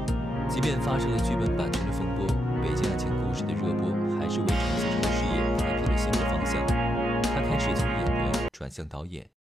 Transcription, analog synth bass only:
0, 0, Header, 1, 2, 480
1, 0, Start_track
1, 0, Key_signature, -5, "minor"
1, 0, Tempo, 550459
1, 72, Time_signature, 4, 2, 24, 8
1, 7398, End_track
2, 0, Start_track
2, 0, Title_t, "Analog synth bass"
2, 0, Program_c, 0, 38
2, 72, Note_on_c, 0, 34, 94
2, 283, Note_off_c, 0, 34, 0
2, 316, Note_on_c, 0, 34, 90
2, 526, Note_off_c, 0, 34, 0
2, 558, Note_on_c, 0, 34, 97
2, 766, Note_off_c, 0, 34, 0
2, 799, Note_on_c, 0, 34, 88
2, 1007, Note_off_c, 0, 34, 0
2, 1033, Note_on_c, 0, 34, 97
2, 1244, Note_off_c, 0, 34, 0
2, 1276, Note_on_c, 0, 34, 99
2, 1486, Note_off_c, 0, 34, 0
2, 1521, Note_on_c, 0, 34, 93
2, 1728, Note_off_c, 0, 34, 0
2, 1764, Note_on_c, 0, 34, 91
2, 1970, Note_off_c, 0, 34, 0
2, 1995, Note_on_c, 0, 35, 109
2, 2205, Note_off_c, 0, 35, 0
2, 2245, Note_on_c, 0, 35, 92
2, 2450, Note_off_c, 0, 35, 0
2, 2480, Note_on_c, 0, 35, 99
2, 2688, Note_off_c, 0, 35, 0
2, 2713, Note_on_c, 0, 35, 96
2, 2924, Note_off_c, 0, 35, 0
2, 3914, Note_on_c, 0, 34, 110
2, 4125, Note_off_c, 0, 34, 0
2, 4152, Note_on_c, 0, 34, 94
2, 4363, Note_off_c, 0, 34, 0
2, 4393, Note_on_c, 0, 34, 105
2, 4604, Note_off_c, 0, 34, 0
2, 4632, Note_on_c, 0, 34, 94
2, 4843, Note_off_c, 0, 34, 0
2, 4872, Note_on_c, 0, 34, 97
2, 5083, Note_off_c, 0, 34, 0
2, 5113, Note_on_c, 0, 34, 94
2, 5324, Note_off_c, 0, 34, 0
2, 5356, Note_on_c, 0, 34, 99
2, 5565, Note_off_c, 0, 34, 0
2, 5597, Note_on_c, 0, 34, 107
2, 5806, Note_off_c, 0, 34, 0
2, 5834, Note_on_c, 0, 34, 101
2, 6045, Note_off_c, 0, 34, 0
2, 6074, Note_on_c, 0, 34, 90
2, 6284, Note_off_c, 0, 34, 0
2, 6310, Note_on_c, 0, 34, 107
2, 6522, Note_off_c, 0, 34, 0
2, 6551, Note_on_c, 0, 34, 104
2, 6763, Note_off_c, 0, 34, 0
2, 6795, Note_on_c, 0, 34, 100
2, 7005, Note_off_c, 0, 34, 0
2, 7035, Note_on_c, 0, 34, 103
2, 7245, Note_off_c, 0, 34, 0
2, 7275, Note_on_c, 0, 34, 99
2, 7398, Note_off_c, 0, 34, 0
2, 7398, End_track
0, 0, End_of_file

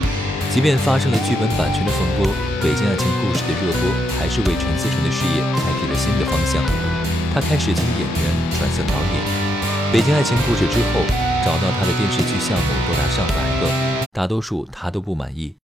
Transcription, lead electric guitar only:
0, 0, Header, 1, 2, 480
1, 0, Start_track
1, 0, Tempo, 736196
1, 27, Time_signature, 6, 3, 24, 8
1, 9169, End_track
2, 0, Start_track
2, 0, Title_t, "Lead electric guitar"
2, 0, Program_c, 0, 29
2, 737, Note_on_c, 0, 79, 88
2, 1219, Note_on_c, 0, 72, 81
2, 1240, Note_off_c, 0, 79, 0
2, 1464, Note_off_c, 0, 72, 0
2, 1467, Note_on_c, 0, 71, 84
2, 1693, Note_off_c, 0, 71, 0
2, 1705, Note_on_c, 0, 70, 84
2, 1948, Note_off_c, 0, 70, 0
2, 1950, Note_on_c, 0, 72, 96
2, 2194, Note_on_c, 0, 74, 78
2, 2200, Note_off_c, 0, 72, 0
2, 2438, Note_on_c, 0, 71, 75
2, 2442, Note_off_c, 0, 74, 0
2, 2660, Note_off_c, 0, 71, 0
2, 2909, Note_on_c, 0, 74, 95
2, 3606, Note_off_c, 0, 74, 0
2, 3609, Note_on_c, 0, 72, 84
2, 3803, Note_off_c, 0, 72, 0
2, 3838, Note_on_c, 0, 73, 56
2, 3850, Note_on_c, 0, 74, 89
2, 3880, Note_off_c, 0, 73, 0
2, 4093, Note_off_c, 0, 74, 0
2, 4095, Note_on_c, 0, 72, 74
2, 4334, Note_off_c, 0, 72, 0
2, 4337, Note_on_c, 0, 71, 70
2, 4569, Note_off_c, 0, 71, 0
2, 5800, Note_on_c, 0, 74, 73
2, 6522, Note_on_c, 0, 70, 76
2, 6539, Note_off_c, 0, 74, 0
2, 6766, Note_off_c, 0, 70, 0
2, 6776, Note_on_c, 0, 72, 85
2, 6989, Note_off_c, 0, 72, 0
2, 7010, Note_on_c, 0, 74, 87
2, 7226, Note_off_c, 0, 74, 0
2, 7250, Note_on_c, 0, 78, 86
2, 7465, Note_off_c, 0, 78, 0
2, 8670, Note_on_c, 0, 76, 78
2, 9169, Note_off_c, 0, 76, 0
2, 9169, End_track
0, 0, End_of_file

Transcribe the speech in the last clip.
即便发生了剧本版权的风波，《北京爱情故事》的热播还是为陈思诚的事业开辟了新的方向。他开始从演员转向导演，《北京爱情故事》之后。找到他的电视剧项目多达上百个，大多数他都不满意。